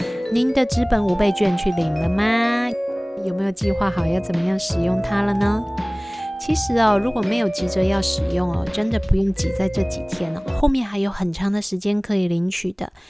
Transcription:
0.00 B3 E4 A4 B4 C#5, snare, closed hi-hat
0.22 A4, shaker
0.35 closed hi-hat, high conga, low conga, shaker
0.49 C#5
0.58 shaker
0.72 F1 F5, kick, closed hi-hat, shaker
0.96 A5, shaker
1.07 C4 F4 A#4 D5, closed hi-hat, low conga, shaker
1.24 G5
1.32 shaker
1.43 snare, closed hi-hat, shaker
1.69 F5, muted upright bass stroke, shaker
1.79 C#2 C#4 F4 B4 D#5, closed hi-hat, low conga, shaker
1.86 F#4
1.96 D#5
2.04 kick, high conga, shaker
2.22 F5
2.44 D#5
2.69 C#5
2.88 C#4 F#4 B4 D5
2.96 D#5
3.61 A#1 C5, kick, closed hi-hat
3.96 C4 F4 A#4 D#5, kick, closed hi-hat
4.00 D#5
4.34 snare, closed hi-hat
4.58 muted upright bass stroke
4.69 B1 B3 E4 A4 C#5 E5, kick, closed hi-hat
5.05 G#5, closed hi-hat
5.41 B3 E4 A4 D#5, kick, closed hi-hat
5.45 A5
5.66 C#2
5.77 snare, closed hi-hat
5.82 G#5
6.13 closed hi-hat
6.18 G5
6.50 F1, kick, closed hi-hat
6.86 C4 F4 A#4 D#5, closed hi-hat
6.90 D#5
7.23 snare, closed hi-hat
7.27 D5
7.47 muted upright bass stroke
7.58 C#2 C#4 F#4 B4 D5, closed hi-hat
7.63 C#5 D#5
7.82 kick
7.94 closed hi-hat
8.18 kick, snare
8.30 closed hi-hat
8.54 kick
8.66 snare, closed hi-hat
8.91 kick
9.03 G#1, closed hi-hat
9.37 A#1 B4, kick, closed hi-hat, shaker
9.44 C5
9.63 shaker
9.74 C4 F4 A#4 D#5, kick, closed hi-hat, low conga, shaker
9.80 D#5
9.99 shaker
10.11 snare, closed hi-hat, shaker
10.36 muted upright bass stroke, high conga, shaker
10.46 B1 C#4 F#4 B4 E5, kick, closed hi-hat, low conga, shaker
10.50 E5

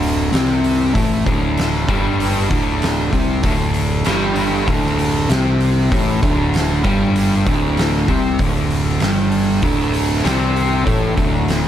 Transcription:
Already playing: D1 D2 D3
0.02 open hi-hat
0.32 C2 C3 C4, snare, open hi-hat
0.64 open hi-hat
0.94 A1 A2 A3, kick, open hi-hat
1.25 D1 D2 D3, kick, open hi-hat
1.58 snare, open hi-hat
1.88 G1 G2 G3, kick, open hi-hat
2.20 open hi-hat
2.50 D1 D2 D3, kick, open hi-hat
2.82 snare, open hi-hat
3.12 C2 C3 C4, kick, open hi-hat
3.43 D1 D2 D3, kick, open hi-hat
3.74 open hi-hat
4.05 G1 G2 G3, snare, open hi-hat
4.36 open hi-hat
4.68 D1 D2 D3, kick, open hi-hat
4.85 snare
4.99 open hi-hat
5.29 C2 C3 C4, snare, open hi-hat
5.60 open hi-hat
5.91 A1 A2 A3, kick, open hi-hat
6.22 D1 D2 D3, kick, open hi-hat
6.54 snare, open hi-hat
6.84 G1 G2 G3, kick, open hi-hat
7.16 open hi-hat
7.46 D1 D2 D3, kick, open hi-hat
7.77 snare, open hi-hat
8.08 C2 C3 C4, kick, open hi-hat
8.39 D1 D2 D3, kick, open hi-hat
8.70 open hi-hat
9.00 G1 G2 G3, snare, open hi-hat
9.32 open hi-hat
9.62 D1 D2 D3, kick, open hi-hat
9.94 open hi-hat
10.24 C2 C3 C4, snare, open hi-hat
10.56 open hi-hat
10.85 A1 A2 A3, kick, open hi-hat
11.16 D1 D2 D3, kick, open hi-hat
11.48 snare, open hi-hat

